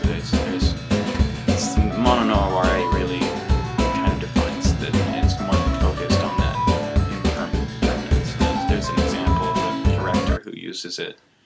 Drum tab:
RD |x--x--x--x--x--x--x-----|x--x--x--x--x--x--x--x--|x--x--x--x--x--x--x--x--|x--x--x--x--x--x--x--x--|
SD |------o-----o-----o--o--|---o--o-----------o-----|------o-----o-----o--o--|o-----o-----------o--o--|
FT |-----------------------o|------------------------|------------------------|------------------------|
BD |o-----------o-----------|o-----------o-----------|o-----------o-----------|o-----------o-----------|

RD |x--x--x--x--x--x--x--x--|x--x--x--x--x--x--x--x--|x--x--x--x--x--x--x--x--|x--x--x--x--x--x--x--x--|
SD |o--o--o-----------o-----|---o--o-----------o--o--|---o--o-----o-----o-----|o--o--o-----------o--o--|
FT |------------------------|------------------------|------------------------|------------------------|
BD |o-----------o--------o--|o-----------o-----------|o-----------o-----------|o-----------o-----------|

RD |x--x--x--x--x--x--x--x--|
SD |---o--o-----o-----o-----|
FT |------------------------|
BD |o-----------o--------o--|